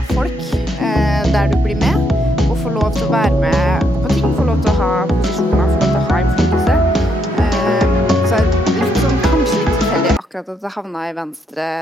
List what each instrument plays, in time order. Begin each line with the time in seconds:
0.09 analog synth bass C#2, analog synth pad C#3 E3 B3, synth arpeggio sound E3, synth pluck B3 C#4 E4, clean electric guitar B3 E4 G#4, soft synth lead B4, kick, snare, riser
0.24 synth arpeggio sound B3, muted clean electric guitar stroke
0.38 synth arpeggio sound E3, muted clean electric guitar stroke
0.52 analog synth bass B1, clean electric guitar B3 E4 G#4, kick
0.67 soft synth lead E5, muted clean electric guitar stroke, snare
0.81 synth arpeggio sound G#3, synth pluck B3 C#4 E4, muted clean electric guitar stroke
0.95 analog synth bass C#2, synth arpeggio sound E3, clean electric guitar B3 E4 G#4, synth pluck B3 C#4 E4
1.09 clean electric guitar B3 E4 G#4, synth arpeggio sound C#4
1.24 analog synth bass C#2, synth arpeggio sound E3, soft synth lead E5, snare
1.38 synth arpeggio sound B3, clean electric guitar B3 E4 G#4
1.52 analog synth bass B1, synth arpeggio sound E3, synth pluck B3 C#4 E4, soft synth lead F#5, muted clean electric guitar stroke, kick
1.67 synth arpeggio sound E3, muted clean electric guitar stroke
1.81 analog synth bass C#2, synth arpeggio sound E3, muted clean electric guitar stroke, snare
1.95 synth pluck B3 C#4 E4, clean electric guitar B3 E4 G#4
2.09 analog synth bass B1, clean electric guitar B3 E4 G#4, synth arpeggio sound B3, soft synth lead E5, kick
2.24 synth arpeggio sound C#4, muted clean electric guitar stroke
2.38 analog synth bass C#2, synth arpeggio sound E3, clean electric guitar B3 E4 G#4, synth pluck B3 C#4 E4, kick, snare
2.52 synth arpeggio sound B3, muted clean electric guitar stroke
2.66 synth arpeggio sound E3, muted clean electric guitar stroke
2.81 analog synth bass B1, clean electric guitar B3 E4 G#4, kick
2.95 soft synth lead C#5, muted clean electric guitar stroke, snare
3.09 synth arpeggio sound G#3, synth pluck B3 C#4 E4, muted clean electric guitar stroke
3.23 analog synth bass C#2, synth arpeggio sound E3, synth pluck B3 C#4 E4, clean electric guitar B3 E4 G#4, kick
3.38 clean electric guitar B3 E4 G#4, synth arpeggio sound C#4
3.52 analog synth bass C#2, synth arpeggio sound E3, soft synth lead C#5, snare
3.66 synth arpeggio sound B3, clean electric guitar B3 E4 G#4
3.80 analog synth bass B1, synth arpeggio sound E3, synth pluck B3 C#4 E4, muted clean electric guitar stroke, kick
3.95 synth arpeggio sound E3, muted clean electric guitar stroke
4.09 analog synth bass C#2, synth arpeggio sound E3, muted clean electric guitar stroke, snare
4.23 synth pluck B3 C#4 D#4, clean electric guitar B3 E4 G#4
4.38 analog synth bass D#2, synth arpeggio sound B3, muted clean electric guitar stroke
4.52 synth arpeggio sound C#4, muted clean electric guitar stroke
4.67 analog synth bass E2, analog synth pad E3 G#3 F#4, synth arpeggio sound F#3, synth pluck G#3 E4 F#4, clean electric guitar B3 F#4 G#4, soft synth lead B4, kick, snare
4.81 synth arpeggio sound B3, muted clean electric guitar stroke
4.95 synth arpeggio sound F#3, muted clean electric guitar stroke
5.09 analog synth bass B1, clean electric guitar B3 F#4 G#4, kick
5.24 soft synth lead E5, snare
5.38 synth arpeggio sound G#3, synth pluck G#3 E4 F#4, muted clean electric guitar stroke
5.52 analog synth bass C#2, synth arpeggio sound F#3, synth pluck G#3 E4 G#4, clean electric guitar B3 F#4 G#4
5.67 clean electric guitar B3 F#4 G#4, synth arpeggio sound E4
5.81 analog synth bass C#2, synth arpeggio sound F#3, soft synth lead E5, snare
5.95 synth arpeggio sound B3, clean electric guitar B3 F#4 G#4
6.09 analog synth bass B1, synth arpeggio sound F#3, synth pluck G#3 E4 F#4, soft synth lead F#5, muted clean electric guitar stroke, kick
6.24 synth arpeggio sound F#3, muted clean electric guitar stroke
6.38 analog synth bass E2, synth arpeggio sound F#3, muted clean electric guitar stroke, snare
6.52 synth pluck G#3 E4 F#4, clean electric guitar B3 F#4 G#4
6.66 analog synth bass E2, clean electric guitar B3 F#4 G#4, synth arpeggio sound B3, soft synth lead E5, kick
6.81 synth arpeggio sound E4
6.95 analog synth bass F#2, analog synth pad A#2 F#4, synth arpeggio sound F#3, clean electric guitar A#3 C#4 G#4, synth pluck A#3 F#4 G#4, kick, snare, closed hi-hat
7.09 synth arpeggio sound A#3, muted clean electric guitar stroke
7.24 synth arpeggio sound F#3, muted clean electric guitar stroke, closed hi-hat
7.38 analog synth bass E2, clean electric guitar A#3 C#4 G#4, kick
7.52 soft synth lead C#5, muted clean electric guitar stroke, snare, closed hi-hat
7.66 synth arpeggio sound G#3, synth pluck A#3 F#4 A#4, muted clean electric guitar stroke
7.81 analog synth bass F#2, synth arpeggio sound F#3, synth pluck A#3 F#4 G#4, clean electric guitar A#3 C#4 G#4, kick, closed hi-hat
7.95 clean electric guitar A#3 C#4 G#4, synth arpeggio sound C#4
8.09 analog synth bass F#2, synth arpeggio sound F#3, soft synth lead C#5, snare, closed hi-hat
8.24 synth arpeggio sound A#3, clean electric guitar A#3 C#4 G#4
8.38 analog synth bass E2, synth arpeggio sound F#3, synth pluck A#3 F#4 A#4, muted clean electric guitar stroke, kick, closed hi-hat
8.52 synth arpeggio sound F#3, muted clean electric guitar stroke, closed hi-hat
8.66 analog synth bass F#2, synth arpeggio sound F#3, muted clean electric guitar stroke, snare, closed hi-hat
8.81 synth pluck A#3 F#4 G#4, clean electric guitar A#3 C#4 G#4
8.95 analog synth bass B1, clean electric guitar A#3 C#4 G#4, synth arpeggio sound A#3, snare, closed hi-hat
9.09 synth arpeggio sound C#4, muted clean electric guitar stroke, closed hi-hat
9.24 analog synth bass C#2, analog synth pad C#3 B3 E4, synth arpeggio sound E3, clean electric guitar B3 E4 G#4, synth pluck C#4 E4 B4, soft synth lead B4, kick, snare, closed hi-hat
9.38 synth arpeggio sound B3, muted clean electric guitar stroke
9.52 synth arpeggio sound E3, muted clean electric guitar stroke, snare, closed hi-hat
9.66 analog synth bass B1, clean electric guitar B3 E4 G#4, kick
9.81 soft synth lead E5, snare, closed hi-hat
9.95 synth arpeggio sound G#3, synth pluck C#4 E4 B4, muted clean electric guitar stroke
10.09 analog synth bass C#2, synth arpeggio sound E3, clean electric guitar B3 E4 G#4, synth pluck C#4 E4 B4, snare, closed hi-hat